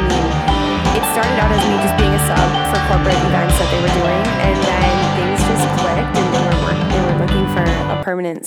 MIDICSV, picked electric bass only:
0, 0, Header, 1, 2, 480
1, 0, Start_track
1, 0, Key_signature, 1, "major"
1, 0, Tempo, 378072
1, 616, Time_signature, 4, 2, 24, 8
1, 10191, End_track
2, 0, Start_track
2, 0, Title_t, "Picked electric bass"
2, 0, Program_c, 0, 34
2, 130, Note_on_c, 0, 36, 91
2, 347, Note_off_c, 0, 36, 0
2, 368, Note_on_c, 0, 38, 96
2, 479, Note_off_c, 0, 38, 0
2, 602, Note_on_c, 0, 43, 119
2, 930, Note_off_c, 0, 43, 0
2, 967, Note_on_c, 0, 40, 104
2, 1186, Note_off_c, 0, 40, 0
2, 1219, Note_on_c, 0, 47, 84
2, 1539, Note_off_c, 0, 47, 0
2, 1565, Note_on_c, 0, 40, 111
2, 1677, Note_off_c, 0, 40, 0
2, 1800, Note_on_c, 0, 38, 113
2, 2021, Note_off_c, 0, 38, 0
2, 2136, Note_on_c, 0, 43, 90
2, 2368, Note_off_c, 0, 43, 0
2, 2377, Note_on_c, 0, 40, 80
2, 2501, Note_off_c, 0, 40, 0
2, 2519, Note_on_c, 0, 38, 112
2, 2728, Note_off_c, 0, 38, 0
2, 2736, Note_on_c, 0, 38, 95
2, 2860, Note_off_c, 0, 38, 0
2, 2997, Note_on_c, 0, 50, 116
2, 3326, Note_off_c, 0, 50, 0
2, 3340, Note_on_c, 0, 38, 81
2, 3569, Note_off_c, 0, 38, 0
2, 3577, Note_on_c, 0, 36, 88
2, 3914, Note_off_c, 0, 36, 0
2, 3939, Note_on_c, 0, 36, 96
2, 4168, Note_off_c, 0, 36, 0
2, 4173, Note_on_c, 0, 42, 114
2, 4297, Note_off_c, 0, 42, 0
2, 4431, Note_on_c, 0, 36, 100
2, 4761, Note_off_c, 0, 36, 0
2, 4790, Note_on_c, 0, 33, 105
2, 5013, Note_off_c, 0, 33, 0
2, 5027, Note_on_c, 0, 40, 83
2, 5358, Note_off_c, 0, 40, 0
2, 5381, Note_on_c, 0, 33, 108
2, 5500, Note_off_c, 0, 33, 0
2, 5625, Note_on_c, 0, 43, 101
2, 5850, Note_off_c, 0, 43, 0
2, 5975, Note_on_c, 0, 36, 91
2, 6097, Note_off_c, 0, 36, 0
2, 6107, Note_on_c, 0, 31, 104
2, 6545, Note_off_c, 0, 31, 0
2, 6597, Note_on_c, 0, 31, 82
2, 6708, Note_off_c, 0, 31, 0
2, 6829, Note_on_c, 0, 43, 106
2, 7159, Note_off_c, 0, 43, 0
2, 7193, Note_on_c, 0, 31, 89
2, 7413, Note_off_c, 0, 31, 0
2, 7429, Note_on_c, 0, 28, 89
2, 7540, Note_off_c, 0, 28, 0
2, 7548, Note_on_c, 0, 35, 88
2, 7772, Note_off_c, 0, 35, 0
2, 7783, Note_on_c, 0, 33, 85
2, 8010, Note_off_c, 0, 33, 0
2, 8022, Note_on_c, 0, 31, 93
2, 8249, Note_off_c, 0, 31, 0
2, 8269, Note_on_c, 0, 31, 93
2, 8385, Note_off_c, 0, 31, 0
2, 8507, Note_on_c, 0, 43, 78
2, 8948, Note_off_c, 0, 43, 0
2, 8990, Note_on_c, 0, 31, 89
2, 9215, Note_off_c, 0, 31, 0
2, 9234, Note_on_c, 0, 43, 93
2, 9673, Note_off_c, 0, 43, 0
2, 9726, Note_on_c, 0, 30, 86
2, 9837, Note_off_c, 0, 30, 0
2, 9869, Note_on_c, 0, 31, 78
2, 10186, Note_off_c, 0, 31, 0
2, 10191, End_track
0, 0, End_of_file